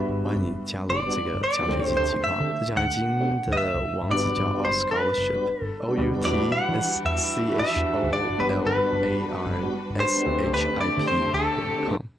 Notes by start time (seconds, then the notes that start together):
Already playing: G3 B3 D4 F#4 B4 E5
0.08 G1
0.25 G3 B3 D4 F#4
0.35 F#1
0.89 F#1 D5
1.06 G3 B3 D4 F#4
1.33 G1
1.44 D5
1.59 G3 B3 D4 F#4
1.68 D2 A3 C4 D4 G4 C5
1.86 C2 A3 C4 D4 G4 C5
1.95 D2 A3 C4 D4 G4 C5
2.23 E5, muted fingered electric bass stroke
2.40 D3 A3 C4 D4 G4
2.67 muted fingered electric bass stroke
2.76 D2 F#5
3.20 A3 C4 D4 G4
3.30 muted fingered electric bass stroke
3.47 D2
3.53 D#5, muted fingered electric bass stroke
3.57 E5
3.74 C2
4.01 F#1
4.09 G1 G3 B3 D4 F#4 B4 D5
4.37 G1
4.54 G3 B3 D4 F#4
4.64 F#1 C5
4.91 B4
5.17 F#1
5.34 G3 B3 D4 F#4
5.61 G1 A4
5.88 G3 B3 D4 F#4
5.97 D2 G3 B3 D4 F#4 D5
6.15 F#1 G3 B3 D4 F#4
6.23 E2 E3 G3 D4 E4 F#4 B4 D5
6.51 F#5, muted fingered electric bass stroke
6.68 E3 G3 D4 E4 F#4
6.95 muted fingered electric bass stroke
7.05 E2 E5
7.49 G3 D4 E4 F#4
7.58 E5, muted fingered electric bass stroke
7.76 E2
7.85 muted fingered electric bass stroke
8.02 D2
8.13 D5
8.29 F#1
8.38 G1 G3 B3 D4 F#4 B4
8.65 G1 B4
8.83 G3 B3 D4 F#4
8.92 F#1
9.46 F#1
9.63 G3 B3 D4 F#4
9.90 G1
10.00 C5
10.16 G3 B3 D4 F#4
10.25 D2 D3 A3 C4 D4 G4 B4
10.34 C5
10.43 C2 A3 C4 D4 G4
10.52 D2 A3 C4 D4 G4 B4
10.80 D5, muted fingered electric bass stroke
10.97 D3 A3 C4 D4 G4
11.07 C5
11.24 muted fingered electric bass stroke
11.33 D2 A4
11.77 A3 C4 D4 G4
11.86 A3 C4 D4 G4 B4, muted fingered electric bass stroke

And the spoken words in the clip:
欢迎你加入这个奖学金计划。这奖学金的网址叫 Out Scholarship，O U T S C H O L A R S H I P 点 com。